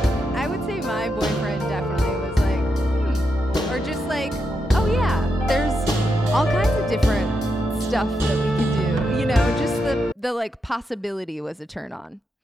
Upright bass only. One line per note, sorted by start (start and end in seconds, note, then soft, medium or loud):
0.04 1.17 A#1 medium
1.21 1.94 D2 medium
1.99 2.34 B1 medium
2.37 3.50 C2 medium
3.54 4.27 E2 medium
4.32 4.67 E1 medium
4.71 5.83 F1 medium
5.87 6.60 A1 medium
6.64 7.00 A1 medium
7.03 8.15 A#1 medium
8.20 8.93 D2 medium
8.97 9.33 A1 medium
9.36 10.12 A#1 medium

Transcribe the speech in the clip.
I would say my boyfriend definitely was like, hmm, or just like, oh yeah, there's all kinds of different stuff that we could do. You know, just the the like possibility was a turn on.